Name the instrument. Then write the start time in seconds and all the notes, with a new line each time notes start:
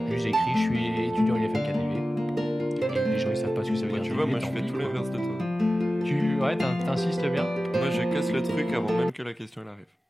nylon-string guitar
Already playing: E2 E3 A#3 A#4 C5
0.11 G4
0.33 F2 A5
0.54 A3
0.75 F4
0.97 A4
1.17 A3
1.35 F4
1.55 D3 F5
1.74 A#3
1.95 F4
2.17 A#3
2.37 D4 A#4
2.60 F4
2.81 C3 C5
2.89 D5
2.95 C5
3.05 A3
3.26 F4
3.47 A4
3.68 A3
3.90 F4
4.11 C3
4.32 G3
4.53 E4
4.75 G4
4.97 G3
5.18 E4
5.40 F3
5.60 A3
5.80 F4
6.01 A4
6.20 A3
6.41 F4
6.60 F3 F5
6.79 B3
6.97 G4
7.18 B4
7.37 B3 D5
7.56 G4
7.74 F3 C5
7.93 A#3
8.11 E4
8.30 A#3
8.49 E4 A#4
8.68 A#3
8.88 F3 A4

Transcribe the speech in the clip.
Juste j'ai écrit je suis étudiant à l'IFM KDV. Et les gens ils savent pas ce que ça veut Bah, dire. tu DV, vois, moi je tant fais pis, tout quoi. l'inverse de toi. Tu ouais, t'in- t'insistes bien? Moi je casse le truc avant même que la question elle arrive.